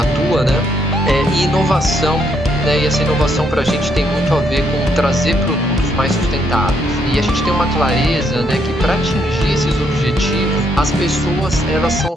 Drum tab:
CC |x---x---x---x---|x---x---x---x---|x---x---x---x---|x---x---x---x---|
SD |--------o--o----|--------o--o----|--------o-------|--------o-------|
BD |o--o---o----o---|o----o----o---o-|o--o--o--o--o--o|o----o----o---o-|

CC |x---x---x---x---|
SD |--------o--o----|
BD |o--o---o----o---|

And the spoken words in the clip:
atua, né, é, e inovação, né, e essa inovação para a gente tem muito a ver com trazer produtos mais sustentáveis. E a gente tem uma clareza né, que para atingir esses objetivos, as pessoas elas são